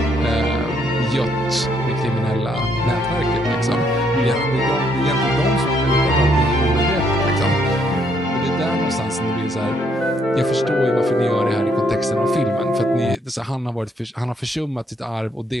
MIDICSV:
0, 0, Header, 1, 11, 480
1, 0, Start_track
1, 0, Key_signature, -1, "major"
1, 0, Tempo, 459418
1, 719, Time_signature, 4, 2, 24, 8
1, 3602, Tempo, 440529
1, 7442, Tempo, 470219
1, 10322, Key_signature, 0, "major"
1, 10322, Tempo, 427960
1, 14085, End_track
2, 0, Start_track
2, 0, Title_t, "Violin section"
2, 0, Program_c, 0, 48
2, 230, Note_on_c, 0, 77, 55
2, 451, Note_on_c, 0, 79, 46
2, 469, Note_off_c, 0, 77, 0
2, 535, Note_off_c, 0, 79, 0
2, 695, Note_on_c, 0, 82, 50
2, 1187, Note_off_c, 0, 82, 0
2, 1200, Note_on_c, 0, 81, 42
2, 2413, Note_off_c, 0, 81, 0
2, 2651, Note_on_c, 0, 84, 54
2, 2874, Note_off_c, 0, 84, 0
2, 2902, Note_on_c, 0, 81, 47
2, 3136, Note_off_c, 0, 81, 0
2, 3148, Note_on_c, 0, 79, 55
2, 3369, Note_on_c, 0, 77, 51
2, 3376, Note_off_c, 0, 79, 0
2, 3452, Note_off_c, 0, 77, 0
2, 3596, Note_on_c, 0, 75, 56
2, 3683, Note_off_c, 0, 75, 0
2, 3855, Note_on_c, 0, 73, 56
2, 4563, Note_off_c, 0, 73, 0
2, 4583, Note_on_c, 0, 84, 65
2, 4670, Note_off_c, 0, 84, 0
2, 4825, Note_on_c, 0, 82, 57
2, 5052, Note_off_c, 0, 82, 0
2, 5059, Note_on_c, 0, 81, 57
2, 5146, Note_off_c, 0, 81, 0
2, 5304, Note_on_c, 0, 79, 64
2, 5530, Note_off_c, 0, 79, 0
2, 5533, Note_on_c, 0, 77, 74
2, 5768, Note_off_c, 0, 77, 0
2, 5772, Note_on_c, 0, 76, 69
2, 5859, Note_off_c, 0, 76, 0
2, 6021, Note_on_c, 0, 79, 68
2, 6242, Note_on_c, 0, 84, 63
2, 6244, Note_off_c, 0, 79, 0
2, 6473, Note_off_c, 0, 84, 0
2, 6482, Note_on_c, 0, 82, 71
2, 6715, Note_off_c, 0, 82, 0
2, 6718, Note_on_c, 0, 81, 63
2, 6954, Note_off_c, 0, 81, 0
2, 6969, Note_on_c, 0, 79, 70
2, 7205, Note_off_c, 0, 79, 0
2, 7205, Note_on_c, 0, 77, 62
2, 7440, Note_on_c, 0, 76, 73
2, 7441, Note_off_c, 0, 77, 0
2, 7667, Note_off_c, 0, 76, 0
2, 7673, Note_on_c, 0, 74, 63
2, 7904, Note_on_c, 0, 77, 66
2, 7908, Note_off_c, 0, 74, 0
2, 8136, Note_on_c, 0, 76, 45
2, 8145, Note_off_c, 0, 77, 0
2, 8386, Note_off_c, 0, 76, 0
2, 8401, Note_on_c, 0, 77, 48
2, 10063, Note_off_c, 0, 77, 0
2, 14085, End_track
3, 0, Start_track
3, 0, Title_t, "Flute"
3, 0, Program_c, 1, 73
3, 10318, Note_on_c, 1, 76, 39
3, 11290, Note_on_c, 1, 77, 43
3, 11307, Note_off_c, 1, 76, 0
3, 12246, Note_off_c, 1, 77, 0
3, 12262, Note_on_c, 1, 76, 48
3, 14085, Note_off_c, 1, 76, 0
3, 14085, End_track
4, 0, Start_track
4, 0, Title_t, "Violin section"
4, 0, Program_c, 2, 48
4, 0, Note_on_c, 2, 65, 45
4, 0, Note_on_c, 2, 70, 40
4, 681, Note_off_c, 2, 70, 0
4, 730, Note_on_c, 2, 72, 32
4, 1655, Note_off_c, 2, 65, 0
4, 1699, Note_on_c, 2, 67, 34
4, 2405, Note_off_c, 2, 67, 0
4, 2409, Note_off_c, 2, 72, 0
4, 2891, Note_on_c, 2, 72, 29
4, 2892, Note_on_c, 2, 69, 30
4, 3353, Note_off_c, 2, 72, 0
4, 3357, Note_off_c, 2, 69, 0
4, 3365, Note_on_c, 2, 72, 32
4, 3368, Note_on_c, 2, 69, 31
4, 3596, Note_off_c, 2, 72, 0
4, 3598, Note_off_c, 2, 69, 0
4, 3605, Note_on_c, 2, 66, 35
4, 3606, Note_on_c, 2, 70, 30
4, 3842, Note_off_c, 2, 66, 0
4, 3843, Note_off_c, 2, 70, 0
4, 3856, Note_on_c, 2, 70, 34
4, 3864, Note_on_c, 2, 66, 34
4, 4327, Note_off_c, 2, 70, 0
4, 4331, Note_off_c, 2, 66, 0
4, 4348, Note_on_c, 2, 70, 33
4, 4350, Note_on_c, 2, 66, 34
4, 4576, Note_off_c, 2, 70, 0
4, 4577, Note_off_c, 2, 66, 0
4, 4816, Note_on_c, 2, 67, 37
4, 4818, Note_on_c, 2, 70, 31
4, 5281, Note_off_c, 2, 67, 0
4, 5282, Note_off_c, 2, 70, 0
4, 5299, Note_on_c, 2, 67, 40
4, 5305, Note_on_c, 2, 70, 42
4, 5757, Note_off_c, 2, 70, 0
4, 5761, Note_off_c, 2, 67, 0
4, 5770, Note_on_c, 2, 70, 37
4, 5774, Note_on_c, 2, 67, 40
4, 6231, Note_off_c, 2, 70, 0
4, 6233, Note_off_c, 2, 67, 0
4, 6246, Note_on_c, 2, 70, 41
4, 6251, Note_on_c, 2, 67, 39
4, 6475, Note_off_c, 2, 70, 0
4, 6478, Note_off_c, 2, 67, 0
4, 6485, Note_on_c, 2, 65, 39
4, 6486, Note_on_c, 2, 69, 38
4, 6709, Note_off_c, 2, 65, 0
4, 6709, Note_off_c, 2, 69, 0
4, 6722, Note_on_c, 2, 69, 41
4, 6723, Note_on_c, 2, 65, 43
4, 7188, Note_off_c, 2, 69, 0
4, 7193, Note_off_c, 2, 65, 0
4, 7201, Note_on_c, 2, 69, 41
4, 7204, Note_on_c, 2, 65, 43
4, 7438, Note_off_c, 2, 69, 0
4, 7440, Note_off_c, 2, 65, 0
4, 7450, Note_on_c, 2, 67, 46
4, 7452, Note_on_c, 2, 70, 41
4, 7657, Note_off_c, 2, 70, 0
4, 7659, Note_off_c, 2, 67, 0
4, 7670, Note_on_c, 2, 70, 34
4, 7672, Note_on_c, 2, 67, 38
4, 7891, Note_off_c, 2, 70, 0
4, 7894, Note_off_c, 2, 67, 0
4, 7903, Note_on_c, 2, 70, 38
4, 7906, Note_on_c, 2, 67, 35
4, 8116, Note_off_c, 2, 70, 0
4, 8122, Note_off_c, 2, 67, 0
4, 8129, Note_on_c, 2, 70, 30
4, 8135, Note_on_c, 2, 67, 31
4, 8377, Note_off_c, 2, 70, 0
4, 8380, Note_off_c, 2, 67, 0
4, 8634, Note_on_c, 2, 65, 27
4, 8637, Note_on_c, 2, 69, 28
4, 9108, Note_off_c, 2, 65, 0
4, 9114, Note_off_c, 2, 69, 0
4, 9120, Note_on_c, 2, 65, 27
4, 9125, Note_on_c, 2, 69, 28
4, 9587, Note_off_c, 2, 65, 0
4, 9588, Note_off_c, 2, 69, 0
4, 9599, Note_on_c, 2, 65, 24
4, 9601, Note_on_c, 2, 69, 29
4, 10078, Note_off_c, 2, 65, 0
4, 10078, Note_off_c, 2, 69, 0
4, 10090, Note_on_c, 2, 65, 26
4, 10091, Note_on_c, 2, 69, 25
4, 10317, Note_off_c, 2, 65, 0
4, 10317, Note_off_c, 2, 69, 0
4, 14085, End_track
5, 0, Start_track
5, 0, Title_t, "Cello section"
5, 0, Program_c, 3, 48
5, 0, Note_on_c, 3, 67, 46
5, 244, Note_off_c, 3, 67, 0
5, 255, Note_on_c, 3, 65, 44
5, 717, Note_off_c, 3, 65, 0
5, 733, Note_on_c, 3, 69, 39
5, 2391, Note_off_c, 3, 69, 0
5, 2666, Note_on_c, 3, 65, 36
5, 3103, Note_off_c, 3, 65, 0
5, 3139, Note_on_c, 3, 67, 39
5, 3606, Note_off_c, 3, 67, 0
5, 3611, Note_on_c, 3, 66, 40
5, 4084, Note_off_c, 3, 66, 0
5, 4103, Note_on_c, 3, 70, 48
5, 4576, Note_on_c, 3, 69, 44
5, 4580, Note_off_c, 3, 70, 0
5, 5042, Note_off_c, 3, 69, 0
5, 5045, Note_on_c, 3, 67, 46
5, 5980, Note_off_c, 3, 67, 0
5, 6007, Note_on_c, 3, 64, 51
5, 6479, Note_off_c, 3, 64, 0
5, 6484, Note_on_c, 3, 65, 50
5, 7444, Note_on_c, 3, 67, 54
5, 7446, Note_off_c, 3, 65, 0
5, 7899, Note_off_c, 3, 67, 0
5, 7908, Note_on_c, 3, 70, 49
5, 8391, Note_off_c, 3, 70, 0
5, 8404, Note_on_c, 3, 69, 37
5, 10098, Note_off_c, 3, 69, 0
5, 14085, End_track
6, 0, Start_track
6, 0, Title_t, "Clarinet"
6, 0, Program_c, 4, 71
6, 10222, Note_on_c, 4, 70, 34
6, 10319, Note_on_c, 4, 72, 50
6, 10335, Note_off_c, 4, 70, 0
6, 10551, Note_off_c, 4, 72, 0
6, 10557, Note_on_c, 4, 71, 57
6, 10668, Note_off_c, 4, 71, 0
6, 10800, Note_on_c, 4, 69, 54
6, 11037, Note_on_c, 4, 67, 59
6, 11054, Note_off_c, 4, 69, 0
6, 11290, Note_on_c, 4, 71, 63
6, 11307, Note_off_c, 4, 67, 0
6, 11517, Note_off_c, 4, 71, 0
6, 11524, Note_on_c, 4, 69, 51
6, 11752, Note_on_c, 4, 67, 55
6, 11769, Note_off_c, 4, 69, 0
6, 11986, Note_off_c, 4, 67, 0
6, 11993, Note_on_c, 4, 65, 60
6, 12231, Note_off_c, 4, 65, 0
6, 12238, Note_on_c, 4, 64, 63
6, 12472, Note_off_c, 4, 64, 0
6, 12479, Note_on_c, 4, 65, 56
6, 12712, Note_on_c, 4, 67, 56
6, 12729, Note_off_c, 4, 65, 0
6, 12959, Note_off_c, 4, 67, 0
6, 12968, Note_on_c, 4, 65, 64
6, 13185, Note_off_c, 4, 65, 0
6, 13192, Note_on_c, 4, 64, 58
6, 13451, Note_on_c, 4, 65, 58
6, 13468, Note_off_c, 4, 64, 0
6, 13679, Note_off_c, 4, 65, 0
6, 13686, Note_on_c, 4, 64, 63
6, 14037, Note_off_c, 4, 64, 0
6, 14085, End_track
7, 0, Start_track
7, 0, Title_t, "Harp"
7, 0, Program_c, 5, 46
7, 0, Note_on_c, 5, 50, 45
7, 0, Note_on_c, 5, 53, 34
7, 0, Note_on_c, 5, 58, 31
7, 0, Note_on_c, 5, 70, 36
7, 4, Note_on_c, 5, 62, 32
7, 228, Note_off_c, 5, 70, 0
7, 241, Note_on_c, 5, 70, 32
7, 467, Note_off_c, 5, 62, 0
7, 480, Note_on_c, 5, 62, 32
7, 725, Note_on_c, 5, 48, 37
7, 737, Note_off_c, 5, 58, 0
7, 739, Note_off_c, 5, 62, 0
7, 739, Note_off_c, 5, 70, 0
7, 740, Note_off_c, 5, 50, 0
7, 968, Note_on_c, 5, 65, 28
7, 1216, Note_on_c, 5, 72, 27
7, 1446, Note_off_c, 5, 65, 0
7, 1459, Note_on_c, 5, 65, 24
7, 1694, Note_off_c, 5, 48, 0
7, 1707, Note_on_c, 5, 48, 34
7, 1717, Note_off_c, 5, 65, 0
7, 1724, Note_off_c, 5, 53, 0
7, 1948, Note_on_c, 5, 64, 24
7, 2170, Note_off_c, 5, 72, 0
7, 2182, Note_on_c, 5, 72, 30
7, 2409, Note_off_c, 5, 64, 0
7, 2422, Note_on_c, 5, 64, 26
7, 2658, Note_on_c, 5, 45, 34
7, 2678, Note_off_c, 5, 64, 0
7, 2681, Note_off_c, 5, 48, 0
7, 2889, Note_on_c, 5, 65, 26
7, 3114, Note_off_c, 5, 72, 0
7, 3126, Note_on_c, 5, 72, 31
7, 3359, Note_off_c, 5, 65, 0
7, 3371, Note_on_c, 5, 65, 30
7, 3600, Note_on_c, 5, 46, 36
7, 3619, Note_off_c, 5, 72, 0
7, 3623, Note_off_c, 5, 45, 0
7, 3624, Note_off_c, 5, 65, 0
7, 3845, Note_on_c, 5, 61, 29
7, 4087, Note_on_c, 5, 70, 33
7, 4315, Note_off_c, 5, 61, 0
7, 4328, Note_on_c, 5, 61, 35
7, 4573, Note_on_c, 5, 48, 38
7, 4590, Note_off_c, 5, 61, 0
7, 4591, Note_off_c, 5, 46, 0
7, 4807, Note_on_c, 5, 64, 29
7, 5034, Note_off_c, 5, 70, 0
7, 5047, Note_on_c, 5, 70, 39
7, 5273, Note_off_c, 5, 64, 0
7, 5286, Note_on_c, 5, 64, 33
7, 5525, Note_on_c, 5, 55, 36
7, 5748, Note_off_c, 5, 64, 0
7, 5761, Note_on_c, 5, 64, 36
7, 5981, Note_off_c, 5, 70, 0
7, 5994, Note_on_c, 5, 70, 42
7, 6226, Note_off_c, 5, 64, 0
7, 6239, Note_on_c, 5, 64, 45
7, 6471, Note_on_c, 5, 50, 52
7, 6492, Note_off_c, 5, 70, 0
7, 6495, Note_off_c, 5, 48, 0
7, 6495, Note_off_c, 5, 55, 0
7, 6496, Note_off_c, 5, 64, 0
7, 6708, Note_on_c, 5, 62, 38
7, 6953, Note_on_c, 5, 69, 41
7, 7185, Note_off_c, 5, 62, 0
7, 7198, Note_on_c, 5, 62, 34
7, 7443, Note_on_c, 5, 43, 51
7, 7458, Note_off_c, 5, 50, 0
7, 7458, Note_off_c, 5, 69, 0
7, 7667, Note_on_c, 5, 65, 32
7, 7672, Note_on_c, 5, 70, 34
7, 7904, Note_on_c, 5, 48, 39
7, 7923, Note_off_c, 5, 65, 0
7, 7926, Note_off_c, 5, 62, 0
7, 7927, Note_off_c, 5, 43, 0
7, 8150, Note_off_c, 5, 70, 0
7, 8154, Note_on_c, 5, 67, 31
7, 8162, Note_on_c, 5, 70, 33
7, 8392, Note_on_c, 5, 53, 37
7, 8409, Note_off_c, 5, 48, 0
7, 8415, Note_off_c, 5, 67, 0
7, 8419, Note_off_c, 5, 70, 0
7, 8639, Note_on_c, 5, 65, 27
7, 8883, Note_on_c, 5, 72, 30
7, 9114, Note_off_c, 5, 65, 0
7, 9126, Note_on_c, 5, 65, 24
7, 9370, Note_on_c, 5, 60, 25
7, 9603, Note_off_c, 5, 65, 0
7, 9615, Note_on_c, 5, 65, 23
7, 9846, Note_off_c, 5, 72, 0
7, 9858, Note_on_c, 5, 72, 28
7, 10086, Note_off_c, 5, 65, 0
7, 10098, Note_on_c, 5, 65, 25
7, 10143, Note_on_c, 5, 48, 34
7, 10180, Note_off_c, 5, 60, 0
7, 10192, Note_on_c, 5, 60, 26
7, 10240, Note_on_c, 5, 64, 31
7, 10283, Note_on_c, 5, 67, 32
7, 10342, Note_off_c, 5, 53, 0
7, 10345, Note_off_c, 5, 65, 0
7, 11091, Note_on_c, 5, 47, 35
7, 11144, Note_on_c, 5, 62, 32
7, 11193, Note_on_c, 5, 65, 31
7, 11210, Note_off_c, 5, 48, 0
7, 11229, Note_off_c, 5, 67, 0
7, 11237, Note_off_c, 5, 60, 0
7, 11243, Note_on_c, 5, 67, 29
7, 11264, Note_off_c, 5, 64, 0
7, 11313, Note_off_c, 5, 72, 0
7, 12041, Note_on_c, 5, 48, 42
7, 12089, Note_on_c, 5, 60, 30
7, 12138, Note_on_c, 5, 64, 36
7, 12165, Note_off_c, 5, 47, 0
7, 12173, Note_off_c, 5, 67, 0
7, 12186, Note_on_c, 5, 67, 32
7, 12192, Note_off_c, 5, 62, 0
7, 12217, Note_off_c, 5, 65, 0
7, 13962, Note_on_c, 5, 43, 48
7, 14008, Note_on_c, 5, 59, 36
7, 14078, Note_off_c, 5, 48, 0
7, 14085, Note_off_c, 5, 43, 0
7, 14085, Note_off_c, 5, 59, 0
7, 14085, Note_off_c, 5, 60, 0
7, 14085, Note_off_c, 5, 64, 0
7, 14085, Note_off_c, 5, 67, 0
7, 14085, End_track
8, 0, Start_track
8, 0, Title_t, "French horn section"
8, 0, Program_c, 6, 60
8, 10330, Note_on_c, 6, 55, 41
8, 10335, Note_on_c, 6, 64, 46
8, 11248, Note_off_c, 6, 55, 0
8, 11251, Note_off_c, 6, 64, 0
8, 11291, Note_on_c, 6, 55, 41
8, 11298, Note_on_c, 6, 65, 40
8, 11749, Note_off_c, 6, 55, 0
8, 11753, Note_off_c, 6, 65, 0
8, 11763, Note_on_c, 6, 55, 40
8, 11766, Note_on_c, 6, 65, 44
8, 12234, Note_off_c, 6, 55, 0
8, 12236, Note_off_c, 6, 65, 0
8, 12250, Note_on_c, 6, 55, 43
8, 12252, Note_on_c, 6, 64, 43
8, 12701, Note_off_c, 6, 55, 0
8, 12703, Note_off_c, 6, 64, 0
8, 12715, Note_on_c, 6, 55, 47
8, 12716, Note_on_c, 6, 64, 41
8, 13187, Note_off_c, 6, 55, 0
8, 13188, Note_off_c, 6, 64, 0
8, 13210, Note_on_c, 6, 55, 39
8, 13213, Note_on_c, 6, 64, 44
8, 13664, Note_off_c, 6, 55, 0
8, 13666, Note_off_c, 6, 64, 0
8, 13677, Note_on_c, 6, 55, 52
8, 13679, Note_on_c, 6, 64, 46
8, 14085, Note_off_c, 6, 55, 0
8, 14085, Note_off_c, 6, 64, 0
8, 14085, End_track
9, 0, Start_track
9, 0, Title_t, "Viola section"
9, 0, Program_c, 7, 48
9, 0, Note_on_c, 7, 58, 38
9, 0, Note_on_c, 7, 62, 38
9, 675, Note_off_c, 7, 58, 0
9, 677, Note_off_c, 7, 62, 0
9, 720, Note_on_c, 7, 57, 32
9, 720, Note_on_c, 7, 65, 32
9, 1654, Note_off_c, 7, 57, 0
9, 1654, Note_off_c, 7, 65, 0
9, 1692, Note_on_c, 7, 64, 32
9, 1693, Note_on_c, 7, 55, 30
9, 2401, Note_off_c, 7, 64, 0
9, 2402, Note_off_c, 7, 55, 0
9, 2890, Note_on_c, 7, 53, 30
9, 2894, Note_on_c, 7, 65, 31
9, 3356, Note_off_c, 7, 53, 0
9, 3358, Note_off_c, 7, 65, 0
9, 3368, Note_on_c, 7, 53, 34
9, 3372, Note_on_c, 7, 65, 34
9, 3598, Note_off_c, 7, 53, 0
9, 3598, Note_on_c, 7, 61, 30
9, 3599, Note_on_c, 7, 58, 33
9, 3600, Note_off_c, 7, 65, 0
9, 3828, Note_off_c, 7, 61, 0
9, 3830, Note_off_c, 7, 58, 0
9, 3841, Note_on_c, 7, 61, 31
9, 3843, Note_on_c, 7, 58, 34
9, 4312, Note_off_c, 7, 61, 0
9, 4314, Note_off_c, 7, 58, 0
9, 4325, Note_on_c, 7, 61, 36
9, 4327, Note_on_c, 7, 58, 35
9, 4564, Note_off_c, 7, 61, 0
9, 4566, Note_off_c, 7, 58, 0
9, 4805, Note_on_c, 7, 55, 41
9, 4807, Note_on_c, 7, 64, 37
9, 5275, Note_off_c, 7, 55, 0
9, 5276, Note_off_c, 7, 64, 0
9, 5287, Note_on_c, 7, 55, 42
9, 5291, Note_on_c, 7, 64, 43
9, 5742, Note_off_c, 7, 64, 0
9, 5748, Note_off_c, 7, 55, 0
9, 5755, Note_on_c, 7, 64, 45
9, 5761, Note_on_c, 7, 55, 41
9, 6223, Note_off_c, 7, 64, 0
9, 6227, Note_off_c, 7, 55, 0
9, 6241, Note_on_c, 7, 64, 44
9, 6242, Note_on_c, 7, 55, 44
9, 6473, Note_off_c, 7, 64, 0
9, 6474, Note_off_c, 7, 55, 0
9, 6477, Note_on_c, 7, 62, 39
9, 6480, Note_on_c, 7, 50, 37
9, 6709, Note_off_c, 7, 62, 0
9, 6714, Note_off_c, 7, 50, 0
9, 6722, Note_on_c, 7, 62, 43
9, 6725, Note_on_c, 7, 50, 44
9, 7192, Note_off_c, 7, 62, 0
9, 7194, Note_off_c, 7, 50, 0
9, 7206, Note_on_c, 7, 62, 45
9, 7208, Note_on_c, 7, 50, 43
9, 7431, Note_off_c, 7, 62, 0
9, 7441, Note_on_c, 7, 53, 39
9, 7442, Note_off_c, 7, 50, 0
9, 7444, Note_on_c, 7, 62, 36
9, 7665, Note_off_c, 7, 53, 0
9, 7670, Note_off_c, 7, 62, 0
9, 7677, Note_on_c, 7, 53, 35
9, 7683, Note_on_c, 7, 62, 39
9, 7905, Note_off_c, 7, 53, 0
9, 7905, Note_on_c, 7, 60, 35
9, 7906, Note_on_c, 7, 55, 35
9, 7908, Note_off_c, 7, 62, 0
9, 8138, Note_off_c, 7, 55, 0
9, 8140, Note_off_c, 7, 60, 0
9, 8150, Note_on_c, 7, 55, 35
9, 8151, Note_on_c, 7, 60, 35
9, 8388, Note_off_c, 7, 55, 0
9, 8389, Note_off_c, 7, 60, 0
9, 8643, Note_on_c, 7, 60, 31
9, 8646, Note_on_c, 7, 57, 30
9, 9112, Note_off_c, 7, 60, 0
9, 9116, Note_off_c, 7, 57, 0
9, 9125, Note_on_c, 7, 60, 30
9, 9128, Note_on_c, 7, 57, 30
9, 9599, Note_off_c, 7, 60, 0
9, 9601, Note_off_c, 7, 57, 0
9, 9613, Note_on_c, 7, 60, 27
9, 9614, Note_on_c, 7, 57, 26
9, 10078, Note_off_c, 7, 60, 0
9, 10082, Note_off_c, 7, 57, 0
9, 10090, Note_on_c, 7, 60, 27
9, 10094, Note_on_c, 7, 57, 28
9, 10317, Note_off_c, 7, 60, 0
9, 10319, Note_off_c, 7, 57, 0
9, 14085, End_track
10, 0, Start_track
10, 0, Title_t, "Bassoon"
10, 0, Program_c, 8, 70
10, 10313, Note_on_c, 8, 48, 46
10, 11279, Note_on_c, 8, 47, 49
10, 11295, Note_off_c, 8, 48, 0
10, 12241, Note_on_c, 8, 48, 50
10, 12257, Note_off_c, 8, 47, 0
10, 14085, Note_off_c, 8, 48, 0
10, 14085, End_track
11, 0, Start_track
11, 0, Title_t, "Double bass section"
11, 0, Program_c, 10, 48
11, 0, Note_on_c, 10, 38, 53
11, 719, Note_off_c, 10, 38, 0
11, 725, Note_on_c, 10, 36, 41
11, 2414, Note_off_c, 10, 36, 0
11, 2662, Note_on_c, 10, 33, 41
11, 3078, Note_off_c, 10, 33, 0
11, 3129, Note_on_c, 10, 33, 42
11, 3546, Note_off_c, 10, 33, 0
11, 3601, Note_on_c, 10, 34, 45
11, 4031, Note_off_c, 10, 34, 0
11, 4086, Note_on_c, 10, 34, 45
11, 4515, Note_off_c, 10, 34, 0
11, 4569, Note_on_c, 10, 36, 53
11, 4991, Note_off_c, 10, 36, 0
11, 5053, Note_on_c, 10, 36, 43
11, 5472, Note_off_c, 10, 36, 0
11, 5527, Note_on_c, 10, 36, 54
11, 5946, Note_off_c, 10, 36, 0
11, 6000, Note_on_c, 10, 36, 60
11, 6420, Note_off_c, 10, 36, 0
11, 6471, Note_on_c, 10, 38, 65
11, 6898, Note_off_c, 10, 38, 0
11, 6958, Note_on_c, 10, 38, 52
11, 7385, Note_off_c, 10, 38, 0
11, 7440, Note_on_c, 10, 31, 54
11, 7851, Note_off_c, 10, 31, 0
11, 7909, Note_on_c, 10, 36, 45
11, 8334, Note_off_c, 10, 36, 0
11, 8389, Note_on_c, 10, 41, 41
11, 8824, Note_off_c, 10, 41, 0
11, 8886, Note_on_c, 10, 41, 35
11, 9309, Note_off_c, 10, 41, 0
11, 9369, Note_on_c, 10, 41, 36
11, 9796, Note_off_c, 10, 41, 0
11, 9853, Note_on_c, 10, 41, 33
11, 10270, Note_off_c, 10, 41, 0
11, 14085, End_track
0, 0, End_of_file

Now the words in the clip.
eh, gött det kriminella nätverket. Liksom. Mm. Det, det, är de, det är egentligen de som har mutat allting omedvetet. Liksom. Och det är där någonstans som det blir så här, jag förstår ju varför ni gör det här i kontexten av filmen. För att ni, så han, har varit för, han har försummat sitt arv och det